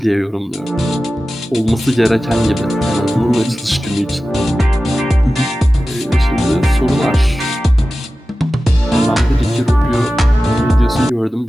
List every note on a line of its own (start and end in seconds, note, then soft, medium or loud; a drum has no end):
0.53 0.75 F3 medium
0.53 0.76 A#3 medium
0.53 0.76 D4 medium
0.53 0.76 A4 medium
0.53 closed hi-hat medium
0.67 closed hi-hat soft
0.78 0.91 F3 medium
0.78 0.91 A#3 medium
0.78 0.91 D4 medium
0.78 0.91 A4 loud
0.78 open hi-hat medium
0.78 high conga medium
0.92 closed hi-hat medium
1.04 closed hi-hat medium
1.17 high conga medium
1.28 open hi-hat medium
1.42 closed hi-hat medium
1.55 closed hi-hat medium
1.68 closed hi-hat soft
1.68 high conga medium
1.79 open hi-hat medium
1.93 2.05 F3 medium
1.93 2.05 A#3 medium
1.93 2.05 D4 medium
1.93 2.05 A4 medium
1.93 closed hi-hat medium
2.05 closed hi-hat medium
2.05 high conga medium
2.18 2.37 F3 medium
2.18 2.37 A#3 medium
2.18 2.38 D4 medium
2.18 2.38 A4 loud
2.31 open hi-hat medium
2.31 low conga medium
2.44 closed hi-hat medium
2.44 high conga medium
2.56 2.79 F3 medium
2.56 2.79 A#3 medium
2.56 2.79 D4 medium
2.56 2.79 A4 medium
2.56 closed hi-hat medium
2.70 closed hi-hat soft
2.81 2.94 F3 medium
2.81 2.94 A#3 medium
2.81 2.94 D4 medium
2.81 2.94 A4 loud
2.81 open hi-hat medium
2.81 high conga medium
2.95 closed hi-hat medium
3.08 closed hi-hat medium
3.21 high conga medium
3.33 open hi-hat loud
3.45 closed hi-hat medium
3.58 closed hi-hat medium
3.71 closed hi-hat medium
3.71 high conga medium
3.83 open hi-hat loud
3.96 4.08 F3 medium
3.96 4.08 A#3 medium
3.96 4.08 D4 medium
3.96 4.08 A4 medium
3.96 closed hi-hat medium
4.09 closed hi-hat medium
4.09 high conga medium
4.22 4.40 F3 medium
4.22 4.41 A#3 medium
4.22 4.41 D4 medium
4.22 4.41 G4 loud
4.34 open hi-hat medium
4.34 low conga medium
4.47 closed hi-hat medium
4.47 high conga medium
4.59 4.82 F3 medium
4.59 4.73 A#3 loud
4.59 4.82 A#3 medium
4.59 4.83 D4 medium
4.59 4.73 F4 medium
4.59 4.73 G4 loud
4.59 4.83 G4 medium
4.59 kick loud
4.59 closed hi-hat medium
4.73 closed hi-hat soft
4.85 4.97 F3 medium
4.85 4.97 A#3 medium
4.85 4.97 D4 medium
4.85 4.98 G4 loud
4.85 muted clean electric guitar stroke soft
4.85 open hi-hat loud
4.85 high conga medium
4.98 5.17 A#3 medium
4.98 5.17 F4 medium
4.98 5.17 G4 medium
4.98 closed hi-hat medium
5.11 kick loud
5.11 closed hi-hat medium
5.23 high conga medium
5.36 5.61 A#3 medium
5.36 5.62 F4 medium
5.36 5.62 G4 medium
5.36 open hi-hat loud
5.50 closed hi-hat medium
5.61 kick loud
5.61 closed hi-hat medium
5.74 closed hi-hat soft
5.74 high conga medium
5.87 muted clean electric guitar stroke soft
5.87 open hi-hat loud
6.00 6.11 F3 medium
6.00 6.11 A#3 medium
6.00 6.12 D4 medium
6.00 6.12 G4 medium
6.00 closed hi-hat medium
6.12 6.38 A#3 medium
6.12 6.38 F4 medium
6.12 6.38 G4 medium
6.12 kick loud
6.12 closed hi-hat medium
6.12 high conga medium
6.25 6.44 F3 medium
6.25 6.44 A#3 medium
6.25 6.44 D4 medium
6.25 6.44 G4 loud
6.38 open hi-hat loud
6.38 low conga medium
6.51 closed hi-hat medium
6.51 high conga medium
6.63 6.85 F3 medium
6.63 6.76 A#3 loud
6.63 6.86 A#3 medium
6.63 6.86 D4 medium
6.63 6.76 F4 loud
6.63 6.77 G4 loud
6.63 6.86 G4 medium
6.63 kick loud
6.63 closed hi-hat medium
6.76 closed hi-hat soft
6.88 7.01 F3 medium
6.88 7.01 A#3 medium
6.88 7.01 D4 medium
6.88 7.01 G4 loud
6.88 muted clean electric guitar stroke soft
6.88 open hi-hat loud
6.88 high conga loud
7.01 7.20 A#3 medium
7.01 7.21 F4 medium
7.01 7.21 G4 medium
7.01 closed hi-hat medium
7.14 kick loud
7.14 closed hi-hat medium
7.27 high conga medium
7.39 7.65 A#3 medium
7.39 7.65 F4 medium
7.39 7.65 G4 medium
7.39 open hi-hat loud
7.53 closed hi-hat medium
7.64 kick loud
7.64 closed hi-hat medium
7.78 closed hi-hat soft
7.78 high conga medium
7.90 muted clean electric guitar stroke soft
7.90 open hi-hat medium
8.04 closed hi-hat medium
8.29 high tom soft
8.41 mid tom medium
8.54 mid tom medium
8.66 8.76 A#1 medium
8.66 8.89 F3 medium
8.66 8.89 A#3 medium
8.66 8.89 D4 medium
8.66 8.89 A4 loud
8.66 kick loud
8.66 closed hi-hat medium
8.66 crash medium
8.92 9.01 A#2 medium
8.92 9.04 F3 medium
8.92 9.04 A#3 medium
8.92 9.04 D4 medium
8.92 9.15 F4 medium
8.92 9.04 A4 loud
8.92 open hi-hat loud
8.92 high conga medium
9.04 closed hi-hat medium
9.17 9.44 A#1 medium
9.17 kick loud
9.17 clap loud
9.17 closed hi-hat medium
9.31 high conga medium
9.43 9.61 A#2 medium
9.43 open hi-hat loud
9.56 closed hi-hat medium
9.68 9.87 A#1 medium
9.68 10.30 D4 medium
9.68 kick loud
9.68 closed hi-hat medium
9.81 high conga medium
9.93 10.03 A#2 medium
9.93 open hi-hat medium
10.06 10.17 A#1 soft
10.06 10.18 F3 medium
10.06 10.18 A#3 medium
10.06 10.18 D4 medium
10.06 10.19 A4 medium
10.06 closed hi-hat medium
10.19 10.46 A#1 loud
10.19 kick loud
10.19 clap loud
10.19 closed hi-hat medium
10.19 high conga medium
10.32 10.51 F3 medium
10.32 10.93 A3 medium
10.32 10.51 A#3 medium
10.32 10.51 D4 medium
10.32 10.51 A4 loud
10.44 10.63 A#2 medium
10.44 open hi-hat loud
10.44 low conga medium
10.57 closed hi-hat medium
10.57 high conga medium
10.70 10.79 A#1 medium
10.70 10.92 F3 medium
10.70 10.93 A#3 medium
10.70 10.93 D4 medium
10.70 10.93 A4 loud
10.70 kick loud
10.70 closed hi-hat medium
10.95 11.05 A#2 medium
10.95 11.07 F3 medium
10.95 11.10 A3 medium
10.95 11.08 A#3 medium
10.95 11.08 D4 medium
10.95 11.08 A4 loud
10.95 open hi-hat loud
10.95 high conga medium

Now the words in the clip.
diye yorumluyorum. Olması gereken gibi. En azından açılış günü için. Hı hı. E, şimdi sorular. Hemen bir iki Rubio videosu gördüm.